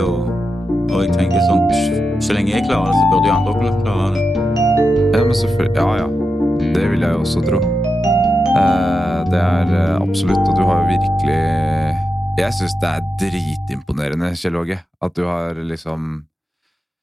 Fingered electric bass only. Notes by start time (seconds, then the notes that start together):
0.06 A#1
1.08 F2
1.69 D2
2.72 A1
3.33 G1
4.35 D2
4.96 G1
5.98 D2
6.60 D#2
7.62 A#1
8.24 D2
9.26 F#2
9.67 F#2
9.87 G2
10.27 G1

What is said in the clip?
Og, og jeg tenker sånn Så lenge jeg klarer det, så burde jo andre også klare det. Ja, men selvfølgelig Ja, ja. Det vil jeg jo også tro. Eh, det er eh, absolutt, og du har jo virkelig Jeg syns det er dritimponerende, Kjell Åge, at du har liksom